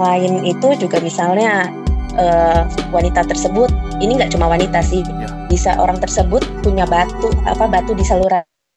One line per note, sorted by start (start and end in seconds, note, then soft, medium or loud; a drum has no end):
0.00 1.83 D3 medium
0.00 5.46 G3 medium
0.00 1.83 B3 medium
0.00 1.83 E4 medium
0.00 5.46 G4 medium
0.00 8.24 F#5 medium
0.00 1.83 C6 medium
0.05 closed hi-hat medium
0.28 closed hi-hat medium
0.50 closed hi-hat medium
0.73 open hi-hat medium
0.96 snare loud
0.96 closed hi-hat medium
1.18 closed hi-hat medium
1.41 closed hi-hat medium
1.64 closed hi-hat medium
1.87 2.34 E1 loud
1.87 5.47 E3 medium
1.87 5.47 D4 medium
1.87 5.47 F#5 medium
1.87 3.67 D6 medium
1.87 kick loud
1.87 closed hi-hat medium
2.09 closed hi-hat medium
2.32 2.45 B1 medium
2.32 closed hi-hat medium
2.43 2.54 E1 medium
2.55 2.98 E1 loud
2.55 kick medium
2.55 closed hi-hat medium
2.78 snare loud
2.78 closed hi-hat medium
3.00 3.66 E1 loud
3.00 kick loud
3.00 closed hi-hat medium
3.23 closed hi-hat medium
3.46 closed hi-hat medium
3.68 4.34 E1 loud
3.68 5.48 E6 medium
3.68 kick loud
3.68 closed hi-hat medium
3.91 closed hi-hat medium
4.14 closed hi-hat medium
4.37 4.80 E1 loud
4.37 kick medium
4.37 open hi-hat medium
4.59 snare loud
4.59 closed hi-hat medium
4.82 5.48 E1 loud
4.82 kick loud
4.82 closed hi-hat medium
5.05 closed hi-hat medium
5.28 closed hi-hat medium
5.50 6.16 G1 loud
5.50 8.24 A3 medium
5.50 8.24 B3 medium
5.50 8.24 F#4 medium
5.50 8.24 G4 medium
5.50 8.24 A4 medium
5.50 8.24 B5 medium
5.50 kick loud
5.50 closed hi-hat medium
5.73 closed hi-hat medium
5.96 closed hi-hat medium
6.19 6.62 F#1 loud
6.19 kick medium
6.19 closed hi-hat medium
6.41 snare loud
6.41 closed hi-hat medium
6.64 7.29 F#1 loud
6.64 kick loud
6.64 closed hi-hat medium
6.87 closed hi-hat medium
7.09 closed hi-hat medium
7.32 7.98 G1 loud
7.32 kick loud
7.32 closed hi-hat medium
7.55 closed hi-hat medium
7.77 closed hi-hat medium
8.00 8.22 G1 loud
8.00 kick medium
8.00 open hi-hat medium